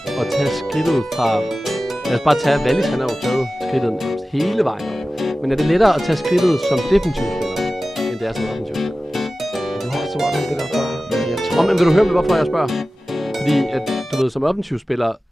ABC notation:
X:1
M:3/4
L:1/8
Q:"Swing" 1/4=152
K:Amix
V:1 name="Steel-string acoustic guitar"
d c B A B d | c E G B c ^A | A B d e f2- | f4 z2 |
[K:D] z4 F D | (3^E ^G B d c B G | A c f _e =e =f | f z3 f _e |
d e g =f ^f e | _e2 =c A _B F- | F4 z2 | z f3 d d |]
V:2 name="Steel-string acoustic guitar"
[D,F,B,DG] z [D,F,B,DG] z [D,F,B,DG] z | [E,G,CEA] z [E,G,CEA] z [E,G,CEA] z | [D,F,A,CF] z [D,F,A,CF] z [D,F,A,CF] z | [C,E,^A,CF] z [C,E,A,CF] z [E,G,CE=A] z |
[K:D] [D,F,A,CF] z [D,F,A,CF] z [D,F,A,CF] z | [C,^G,B,^E^G] z [C,G,B,EG] z [C,G,B,EG] z | [C,E,A,CF] z [C,E,A,CF] z [C,E,A,CF] z | [D,A,=CFA] z [D,A,CFA] z [D,A,CFA] z |
[D,F,B,DG] z [D,F,B,DG] z [D,F,B,DG] z | [_E,_B,_DG_B] z [E,B,DGB] z [E,B,DGB] z | [D,F,A,CF] z [D,F,A,CF] z [D,F,A,CF] z | [D,F,A,CF] z [D,F,A,CF] z [D,F,A,CF] z |]
V:3 name="Bassoon" clef=bass
G,,6 | A,,2 B,,2 C,2 | D,4- D, z | F,,4 A,,2 |
[K:D] D,,6 | C,,6 | F,,4- F,, z | D,,6 |
G,,2 F,,2 E,,2 | _E,,2 =F,,2 E,,2 | D,,4- D,, z | A,,6 |]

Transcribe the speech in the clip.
at tage skridtet fra... Lad os bare tage Wallis, han har jo taget skridtet nærmest hele vejen op. Men er det lettere at tage skridtet som defensiv spiller, end det er som offensiv spiller? Jamen, du har spurgt om det der før, mm. og jeg tror... Om, men vil du høre hvorfor jeg spørger? Fordi at, du ved, som offensiv spiller,